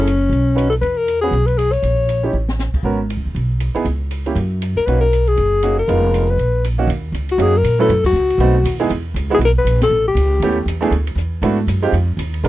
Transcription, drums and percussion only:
0.07 hi-hat pedal medium
0.07 ride medium
0.32 ride soft
0.58 hi-hat pedal medium
0.58 ride medium
0.72 ride soft
0.83 ride soft
1.08 hi-hat pedal soft
1.08 ride medium
1.33 ride soft
1.48 ride soft
1.58 hi-hat pedal medium
1.58 ride medium
1.73 ride soft
1.83 ride medium
2.09 hi-hat pedal soft
2.09 ride medium
2.48 snare medium
2.59 snare medium
2.59 hi-hat pedal medium
2.74 kick medium
2.74 crash medium
3.10 hi-hat pedal soft
3.10 ride medium
3.36 ride soft
3.60 hi-hat pedal medium
3.60 ride medium
3.75 ride soft
3.85 ride soft
4.11 hi-hat pedal soft
4.11 ride medium
4.26 ride soft
4.36 ride soft
4.62 hi-hat pedal medium
4.62 ride medium
4.88 ride soft
5.13 hi-hat pedal medium
5.13 ride medium
5.27 ride soft
5.37 ride soft
5.63 hi-hat pedal medium
5.63 ride medium
5.89 ride medium
6.14 hi-hat pedal medium
6.14 ride medium
6.39 ride soft
6.64 hi-hat pedal medium
6.64 ride medium
6.90 ride medium
7.14 hi-hat pedal medium
7.14 ride medium
7.29 ride soft
7.39 ride medium
7.64 hi-hat pedal medium
7.64 ride medium
7.90 ride medium
8.04 kick medium
8.04 crash medium
8.15 hi-hat pedal soft
8.30 ride soft
8.40 ride medium
8.65 hi-hat pedal medium
8.65 ride medium
8.80 ride soft
8.90 ride medium
9.16 hi-hat pedal medium
9.16 ride medium
9.41 ride medium
9.67 hi-hat pedal medium
9.67 ride medium
9.81 snare medium
9.81 ride medium
10.17 hi-hat pedal medium
10.17 ride medium
10.42 ride medium
10.68 hi-hat pedal medium
10.68 ride medium
10.82 ride soft
10.92 ride medium
11.07 ride medium
11.17 hi-hat pedal medium
11.43 ride medium
11.68 hi-hat pedal medium
11.68 ride medium
11.83 ride soft
11.93 ride medium
12.19 hi-hat pedal medium
12.19 ride medium
12.34 ride soft
12.45 ride medium

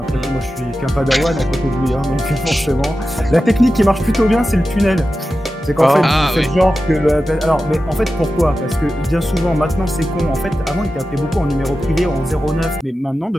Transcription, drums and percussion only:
0.08 kick loud
0.08 open hi-hat soft
0.08 low conga medium
0.08 shaker soft
0.23 snare loud
0.23 open hi-hat medium
0.23 shaker soft
0.41 kick medium
0.41 open hi-hat soft
0.41 shaker soft
0.56 shaker medium
0.74 open hi-hat soft
0.74 shaker soft
0.89 kick loud
0.89 open hi-hat medium
0.89 shaker soft
1.06 open hi-hat soft
1.06 shaker soft
1.21 snare soft
1.21 shaker medium
1.39 open hi-hat soft
1.39 shaker soft
1.53 snare loud
1.53 open hi-hat medium
1.53 shaker soft
1.72 shaker soft
1.86 kick medium
1.86 udu medium
1.86 shaker medium
2.04 open hi-hat soft
2.04 shaker soft
2.19 open hi-hat medium
2.19 shaker soft
2.36 open hi-hat soft
2.36 shaker soft
2.51 kick loud
2.51 low conga medium
2.51 shaker medium
2.69 open hi-hat soft
2.69 udu medium
2.69 shaker soft
2.84 snare loud
2.84 open hi-hat medium
2.84 shaker soft
3.02 open hi-hat soft
3.02 shaker soft
3.17 udu medium
3.17 shaker medium
3.34 open hi-hat soft
3.34 shaker soft
3.50 kick loud
3.50 open hi-hat medium
3.50 shaker soft
3.67 open hi-hat soft
3.67 shaker soft
3.82 kick loud
3.82 snare soft
3.82 shaker medium
4.00 open hi-hat soft
4.00 low conga medium
4.00 shaker soft
4.15 snare loud
4.15 open hi-hat medium
4.15 shaker soft
4.33 open hi-hat soft
4.33 shaker soft
4.48 udu loud
4.48 shaker medium
4.65 open hi-hat soft
4.65 shaker soft
4.80 open hi-hat medium
4.80 udu medium
4.80 shaker soft
4.98 open hi-hat soft
4.98 low conga medium
4.98 shaker soft
5.13 shaker medium
5.31 kick loud
5.31 open hi-hat soft
5.31 low conga medium
5.31 shaker soft
5.45 snare loud
5.45 open hi-hat medium
5.45 shaker soft
5.63 kick medium
5.63 open hi-hat soft
5.63 shaker soft
5.79 shaker medium
5.96 open hi-hat soft
5.96 shaker soft
6.11 kick loud
6.11 open hi-hat medium
6.11 crash medium
6.11 shaker soft
6.28 open hi-hat soft
6.28 shaker soft
6.43 snare soft
6.43 shaker medium
6.61 open hi-hat soft
6.61 shaker soft
6.76 snare loud
6.76 open hi-hat medium
6.76 shaker soft
6.94 shaker soft
7.09 kick medium
7.09 udu medium
7.09 shaker medium
7.27 open hi-hat soft
7.27 shaker soft
7.41 open hi-hat medium
7.41 shaker soft
7.59 open hi-hat soft
7.59 shaker soft
7.74 kick loud
7.74 low conga medium
7.74 shaker medium
7.91 open hi-hat soft
7.91 udu medium
7.91 shaker soft
8.06 snare loud
8.06 open hi-hat medium
8.06 shaker soft
8.24 open hi-hat soft
8.24 shaker soft
8.39 udu medium
8.39 shaker medium
8.57 open hi-hat soft
8.57 shaker soft
8.72 kick loud
8.72 open hi-hat medium
8.72 shaker soft
8.89 open hi-hat soft
8.89 shaker soft
9.04 kick loud
9.04 shaker medium
9.22 open hi-hat soft
9.22 shaker soft
9.37 snare loud
9.37 open hi-hat medium
9.37 shaker soft
9.55 shaker soft
9.69 udu medium
9.69 shaker medium
9.87 open hi-hat soft
9.87 shaker soft
10.02 open hi-hat medium
10.02 shaker soft
10.19 open hi-hat soft
10.19 low conga medium
10.19 shaker soft
10.35 shaker medium
10.52 kick loud
10.52 open hi-hat soft
10.52 low conga medium
10.52 shaker soft
10.67 snare loud
10.67 open hi-hat medium
10.67 shaker soft
10.85 kick medium
10.85 open hi-hat soft
10.85 shaker soft
11.00 shaker medium
11.17 open hi-hat soft
11.17 shaker soft
11.32 kick loud
11.32 open hi-hat medium
11.32 shaker soft
11.50 open hi-hat soft
11.50 shaker soft
11.65 snare soft
11.65 shaker medium
11.83 open hi-hat soft
11.83 shaker soft
11.97 snare medium
11.97 open hi-hat medium
11.97 shaker soft
12.16 shaker soft
12.30 kick medium
12.30 udu medium
12.30 shaker medium
12.48 open hi-hat soft
12.48 shaker soft
12.63 open hi-hat medium
12.63 shaker soft

